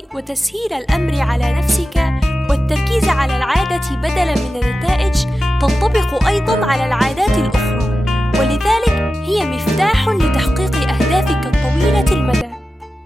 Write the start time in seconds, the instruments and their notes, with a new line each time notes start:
0.89 upright bass C2, clean electric guitar D#4, kick, closed hi-hat
1.16 closed hi-hat
1.43 clean electric guitar D4, closed hi-hat
1.69 snare, closed hi-hat
1.96 upright bass C2, clean electric guitar C4, kick, closed hi-hat
2.22 upright bass C2, clean electric guitar D#4, kick, closed hi-hat
2.49 upright bass C2, kick, closed hi-hat
2.76 clean electric guitar G4, closed hi-hat
3.02 clean electric guitar D#4, snare, closed hi-hat
3.29 clean electric guitar G4, closed hi-hat
3.55 upright bass B1, clean electric guitar F4, kick, closed hi-hat
3.82 closed hi-hat
4.09 clean electric guitar D4, closed hi-hat
4.35 snare, closed hi-hat
4.62 upright bass B1, clean electric guitar B3, kick, closed hi-hat
4.88 upright bass B1, clean electric guitar D4, kick, closed hi-hat
5.15 upright bass B1, kick, closed hi-hat
5.41 clean electric guitar F4, closed hi-hat
5.68 clean electric guitar D4, snare, closed hi-hat
5.94 clean electric guitar F4, closed hi-hat
6.21 upright bass A#1, clean electric guitar D#4, kick, closed hi-hat
6.47 hollow-body jazz guitar A#2 G#3 C5 D#5, closed hi-hat
6.74 clean electric guitar D4, closed hi-hat
7.01 snare, closed hi-hat
7.26 upright bass A#1, hollow-body jazz guitar A#2 G#3 C5 D#5, clean electric guitar C4, kick, closed hi-hat
7.54 upright bass A#1, hollow-body jazz guitar A#2 G#3 C5 F5, clean electric guitar D#4, kick, closed hi-hat
7.80 upright bass A#1, kick, closed hi-hat
8.07 clean electric guitar F4, closed hi-hat
8.33 hollow-body jazz guitar A#2 G#3 C5 D#5, clean electric guitar D#4, snare, closed hi-hat
8.60 clean electric guitar G4, closed hi-hat
8.86 upright bass D#2, hollow-body jazz guitar D#3 A#3 G4 D5, clean electric guitar D#4, kick, closed hi-hat
9.14 closed hi-hat
9.40 clean electric guitar D4, closed hi-hat
9.66 hollow-body jazz guitar D#3 A#3 G4 D5, snare, closed hi-hat
9.94 upright bass G2, clean electric guitar C4, kick, closed hi-hat
10.20 upright bass C2, hollow-body jazz guitar C3 A#3 D#4 D5, clean electric guitar D#4, kick, closed hi-hat
10.47 upright bass C2, kick, closed hi-hat
10.74 clean electric guitar G4, snare, closed hi-hat
10.99 hollow-body jazz guitar C3 A#3 D#4 D5 D#5, clean electric guitar D#4, snare, closed hi-hat
11.26 clean electric guitar G4, hollow-body jazz guitar G5, closed hi-hat
11.53 upright bass C2, clean electric guitar D4, kick, crash
11.79 hollow-body jazz guitar C3 A#3 D#4 D5, closed hi-hat
12.07 upright bass C2, clean electric guitar D#4, kick, closed hi-hat
12.33 clean electric guitar D#4, snare, closed hi-hat